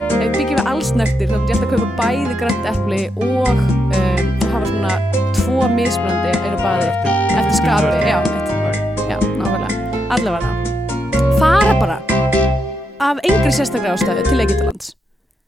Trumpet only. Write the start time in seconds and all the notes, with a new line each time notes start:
0.11 D#4
5.86 G#4
6.58 A#4
7.06 A#4
7.79 G4
11.62 G4
12.09 G4
12.33 G4
13.29 G4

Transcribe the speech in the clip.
ef ég byggjum við allsnektir þá myndi ég alltaf kaupa bæði grænt epli og, um, og hafa svona tvo mismunandi einu Bara baði eftir, eftir hvernig skapi, já, daginn já, nákvæmlega, allavega fara bara af engri sérstaklega ástæðu til Egyptalands